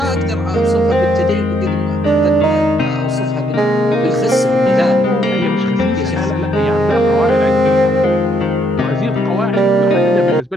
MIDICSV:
0, 0, Header, 1, 3, 480
1, 0, Start_track
1, 0, Tempo, 750000
1, 1782, Time_signature, 4, 2, 24, 8
1, 6660, End_track
2, 0, Start_track
2, 0, Title_t, "Bassoon"
2, 0, Program_c, 0, 70
2, 353, Note_on_c, 0, 58, 97
2, 592, Note_on_c, 0, 60, 117
2, 601, Note_off_c, 0, 58, 0
2, 827, Note_off_c, 0, 60, 0
2, 1312, Note_on_c, 0, 62, 92
2, 1531, Note_off_c, 0, 62, 0
2, 1555, Note_on_c, 0, 63, 109
2, 1773, Note_off_c, 0, 63, 0
2, 2285, Note_on_c, 0, 56, 89
2, 2527, Note_on_c, 0, 58, 95
2, 2536, Note_off_c, 0, 56, 0
2, 2755, Note_off_c, 0, 58, 0
2, 2762, Note_on_c, 0, 60, 117
2, 3447, Note_off_c, 0, 60, 0
2, 4190, Note_on_c, 0, 56, 92
2, 4433, Note_on_c, 0, 58, 110
2, 4442, Note_off_c, 0, 56, 0
2, 4671, Note_on_c, 0, 60, 127
2, 4681, Note_off_c, 0, 58, 0
2, 5153, Note_on_c, 0, 53, 95
2, 5162, Note_off_c, 0, 60, 0
2, 5508, Note_off_c, 0, 53, 0
2, 6121, Note_on_c, 0, 55, 97
2, 6366, Note_on_c, 0, 53, 97
2, 6375, Note_off_c, 0, 55, 0
2, 6608, Note_on_c, 0, 51, 105
2, 6617, Note_off_c, 0, 53, 0
2, 6660, Note_off_c, 0, 51, 0
2, 6660, End_track
3, 0, Start_track
3, 0, Title_t, "Clean electric guitar"
3, 0, Program_c, 1, 27
3, 0, Note_on_c, 1, 41, 96
3, 0, Note_on_c, 1, 60, 77
3, 103, Note_on_c, 1, 51, 66
3, 346, Note_on_c, 1, 56, 61
3, 583, Note_off_c, 1, 60, 0
3, 585, Note_on_c, 1, 60, 74
3, 817, Note_off_c, 1, 56, 0
3, 825, Note_on_c, 1, 56, 63
3, 1066, Note_off_c, 1, 51, 0
3, 1068, Note_on_c, 1, 51, 63
3, 1300, Note_off_c, 1, 56, 0
3, 1308, Note_on_c, 1, 56, 60
3, 1541, Note_off_c, 1, 51, 0
3, 1544, Note_on_c, 1, 51, 64
3, 1782, Note_off_c, 1, 41, 0
3, 1788, Note_off_c, 1, 60, 0
3, 1788, Note_on_c, 1, 48, 92
3, 1791, Note_on_c, 1, 63, 81
3, 1833, Note_off_c, 1, 56, 0
3, 2264, Note_on_c, 1, 58, 63
3, 2504, Note_off_c, 1, 63, 0
3, 2507, Note_on_c, 1, 63, 71
3, 2737, Note_off_c, 1, 58, 0
3, 2745, Note_on_c, 1, 58, 62
3, 2983, Note_off_c, 1, 51, 0
3, 2985, Note_on_c, 1, 55, 66
3, 3224, Note_off_c, 1, 58, 0
3, 3227, Note_on_c, 1, 56, 59
3, 3346, Note_off_c, 1, 56, 0
3, 3346, Note_on_c, 1, 58, 55
3, 3460, Note_off_c, 1, 55, 0
3, 3468, Note_on_c, 1, 55, 60
3, 3705, Note_off_c, 1, 48, 0
3, 3706, Note_on_c, 1, 41, 88
3, 3707, Note_off_c, 1, 63, 0
3, 3710, Note_on_c, 1, 60, 76
3, 3752, Note_off_c, 1, 58, 0
3, 3753, Note_off_c, 1, 55, 0
3, 3945, Note_on_c, 1, 51, 65
3, 4180, Note_on_c, 1, 56, 59
3, 4417, Note_off_c, 1, 60, 0
3, 4420, Note_on_c, 1, 60, 66
3, 4654, Note_off_c, 1, 56, 0
3, 4662, Note_on_c, 1, 56, 68
3, 4898, Note_off_c, 1, 51, 0
3, 4900, Note_on_c, 1, 51, 65
3, 5135, Note_off_c, 1, 56, 0
3, 5143, Note_on_c, 1, 56, 61
3, 5379, Note_off_c, 1, 51, 0
3, 5382, Note_on_c, 1, 51, 61
3, 5624, Note_off_c, 1, 41, 0
3, 5624, Note_on_c, 1, 48, 90
3, 5626, Note_off_c, 1, 60, 0
3, 5628, Note_on_c, 1, 63, 64
3, 5671, Note_off_c, 1, 56, 0
3, 5858, Note_off_c, 1, 51, 0
3, 5861, Note_on_c, 1, 55, 62
3, 6102, Note_on_c, 1, 58, 63
3, 6338, Note_off_c, 1, 63, 0
3, 6340, Note_on_c, 1, 63, 73
3, 6571, Note_off_c, 1, 58, 0
3, 6579, Note_on_c, 1, 58, 65
3, 6660, Note_off_c, 1, 48, 0
3, 6660, Note_off_c, 1, 55, 0
3, 6660, Note_off_c, 1, 58, 0
3, 6660, Note_off_c, 1, 63, 0
3, 6660, End_track
0, 0, End_of_file